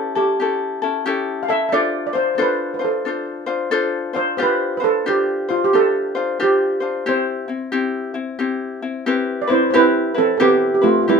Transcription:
Already playing: C#4 E4 G4 A4
0.15 C#4 E4 G4 A4
0.40 C#4 E4 G4 A4
0.82 C#4 E4 A4
1.06 C#4 E4 G4 A4
1.43 F5
1.48 C#4 E4 A4 E5
1.69 D4 A4 D5 E5
1.73 F4 C5
2.07 D5
2.13 D4 F4 C5
2.35 D4 F4 A4 C5
2.39 B4 C5
2.74 B4
2.79 D4 F4 C5
2.85 A4
3.05 D4 F4 A4 C5
3.46 D4 F4 C5
3.71 D4 F4 A4 C5
4.13 D4 F4 C5
4.37 D4 F4 G4 C5
4.42 B4
4.77 F4 B4 C5
4.82 D4 A4
5.06 D4 F4 G4 C5
5.48 D4 F4 C5
5.64 G4
5.73 D4 F4 G4 A4 C5
6.15 D4 F4 C5
6.40 D4 F4 G4 C5
6.80 D4 F4 C5
7.06 C4 E4 G4 C5
7.48 C4 E4
7.72 C4 E4 G4
8.14 C4 E4
8.39 C4 E4 G4
8.82 C4 E4
9.06 C4 E4 G4 B4
9.42 D5
9.47 C4 E4 B4 C5
9.70 C4 E4 G4 C5
9.75 E4 B4
10.14 C4 E4 A4 B4
10.19 C4
10.37 C4 E4 G4 A4 B4
10.42 B3
10.75 G4
10.81 A3 C4 E4 F4 B4
11.02 F4
11.08 G3 C4 E4 G4 B4

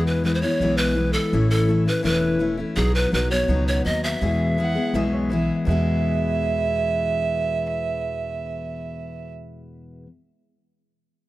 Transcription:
Already playing: E2 B2 E3 G#3 B3 E4
0.07 B4
0.24 E3 G#3 B3 E4 B4
0.34 C5
0.42 E3 G#3 B3 E4 C#5
0.60 B1 E2 B2 E3 G#3 B3 E4
0.77 B4
0.95 E3 G#3 B3 E4
1.13 A4
1.33 A1 A2 E3 A3 C#4 E4
1.50 A4
1.68 E3 A3 C#4 E4
1.86 A3 C#4 E4 B4
2.03 E1 A2 E3 A3 C#4 E4 B4
2.39 E3 A3 C#4 E4
2.57 A3 C#4 E4
2.75 B1 B2 F#3 B3 D#4 F#4 G#4
2.95 B4
3.12 B1 F#3 B3 D#4 F#4 B4
3.30 B3 D#4 F#4 C#5
3.48 C#2 B2 F#3 B3 D#4 F#4
3.68 C#5
3.85 D#2 F#3 B3 D#4 F#4 D#5
4.04 E5
4.21 E2 B2 E3 G#3 B3 G#4
4.58 E3 G#3 B3 G#4 F#5
4.75 E3 G#3 B3 G#4
4.93 B1 E2 B2 E3 G#3 B3 G#4 E5
5.13 C#5
5.30 E3 G#3 B3 G#4 E5
5.65 E2 B2 E3 G#3 E5
5.70 B3 G#4

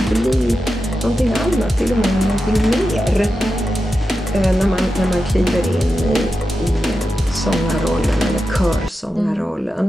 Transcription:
Already playing: A3 G#4 B4
0.00 A1
0.07 kick, cross-stick, snare, closed hi-hat
0.15 snare, closed hi-hat, cabasa
0.24 closed hi-hat, cabasa
0.32 F#1 F#5, kick, closed hi-hat, ride
0.41 closed hi-hat, cabasa
0.50 kick, closed hi-hat, cabasa
0.67 snare, closed hi-hat, ride
0.84 G#1, closed hi-hat, cabasa
0.93 cross-stick, closed hi-hat
1.01 closed hi-hat, ride
1.18 kick, closed hi-hat, cabasa
1.27 snare
1.35 snare, closed hi-hat, ride
1.44 snare, closed hi-hat
1.52 cross-stick, closed hi-hat, cabasa
1.61 closed hi-hat, cabasa
1.70 F#1, kick, closed hi-hat, ride
1.78 snare, closed hi-hat, cabasa
1.87 closed hi-hat, cabasa
2.04 snare, closed hi-hat, ride
2.12 snare
2.21 F#1, snare, closed hi-hat, open hi-hat, cabasa
2.30 cross-stick, snare, closed hi-hat
2.38 closed hi-hat, ride
2.55 G#1, kick, snare, closed hi-hat, cabasa
2.60 snare, closed hi-hat
2.64 snare, closed hi-hat
2.72 snare, closed hi-hat, ride
2.81 cross-stick, snare, closed hi-hat
2.90 closed hi-hat, cabasa
2.98 closed hi-hat, cabasa
3.07 F#1, kick, closed hi-hat, ride
3.15 closed hi-hat, cabasa
3.24 kick, closed hi-hat, cabasa
3.41 snare, closed hi-hat, ride
3.58 G#1, closed hi-hat, cabasa
3.67 cross-stick, closed hi-hat
3.75 closed hi-hat, ride
3.92 kick, closed hi-hat, cabasa
4.01 snare
4.10 snare, closed hi-hat, ride
4.18 snare, closed hi-hat
4.27 cross-stick, closed hi-hat, cabasa
4.35 closed hi-hat, cabasa
4.44 F#1, kick, closed hi-hat, ride
4.52 snare, closed hi-hat, cabasa
4.61 kick, closed hi-hat, cabasa
4.78 snare, closed hi-hat, ride
4.87 snare
4.95 F#1, snare, closed hi-hat, open hi-hat, cabasa
5.04 cross-stick, snare, closed hi-hat
5.12 closed hi-hat, ride
5.30 G#1, kick, closed hi-hat, cabasa
5.38 closed hi-hat
5.47 snare, closed hi-hat, ride
5.55 cross-stick, snare, closed hi-hat
5.64 F#2, closed hi-hat, cabasa
5.73 closed hi-hat, cabasa
5.81 F#1 B5, kick, closed hi-hat, ride
5.90 closed hi-hat, cabasa
5.98 kick, closed hi-hat, cabasa
6.15 snare, closed hi-hat, ride
6.32 G#1, closed hi-hat, cabasa
6.41 cross-stick, closed hi-hat
6.50 closed hi-hat, ride
6.67 kick, closed hi-hat, cabasa
6.75 snare
6.84 snare, closed hi-hat, ride
6.92 snare, closed hi-hat
7.01 cross-stick, closed hi-hat, cabasa
7.10 closed hi-hat, cabasa
7.18 F#1, kick, closed hi-hat, ride
7.27 snare, closed hi-hat, cabasa
7.35 closed hi-hat, cabasa
7.52 snare, closed hi-hat, ride
7.61 snare
7.70 F#1, snare, closed hi-hat, open hi-hat, cabasa
7.78 cross-stick, snare, closed hi-hat
7.87 closed hi-hat, ride
8.04 G#1, kick, snare, closed hi-hat, cabasa
8.08 snare, closed hi-hat
8.12 snare, closed hi-hat
8.21 snare, closed hi-hat, ride
8.30 cross-stick, snare, closed hi-hat
8.38 closed hi-hat, cabasa
8.47 closed hi-hat, cabasa
8.55 F#1, kick, closed hi-hat, ride
8.64 closed hi-hat, cabasa
8.72 kick, closed hi-hat, cabasa

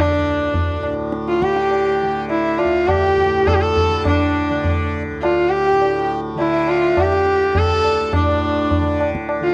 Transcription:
Already playing: D2 A2 D3 D4 A4
0.11 D4
0.18 D2
0.54 tabla tin, tabla ge
0.78 A2
0.83 tabla na
1.12 tabla te
1.28 F4, tabla te
1.40 D3 F4 G4, tabla ke
1.56 G4, tabla te
1.71 tabla tin
2.02 D3
2.30 E4, tabla tin
2.44 E4
2.58 F4, tabla na
2.64 D2
2.88 G4, tabla na, tabla ge
3.03 G4
3.18 tabla ge
3.26 A2
3.47 A4, tabla na, tabla ge
3.54 G4
3.59 A4
3.73 A4, tabla ge
3.89 D3
4.05 D4, tabla na, tabla ge
4.19 D4
4.50 D3
4.64 tabla tin, tabla ge
5.11 D2
5.22 F4, tabla na
5.36 F4
5.49 G4
5.66 G4
5.72 A2
5.82 tabla tin
6.35 D3 E4, tabla tin
6.52 E4
6.68 F4, tabla na
6.96 D3, tabla na, tabla ge
7.00 G4
7.12 G4
7.26 tabla te
7.55 D2 A4, tabla tin, tabla ge
7.68 A4
7.84 tabla na
8.13 D4, tabla na, tabla ge
8.18 A2
8.27 D4
8.71 tabla tin, tabla ge
8.81 D3
9.01 tabla na
9.15 tabla ke
9.29 tabla na
9.40 D3 F4

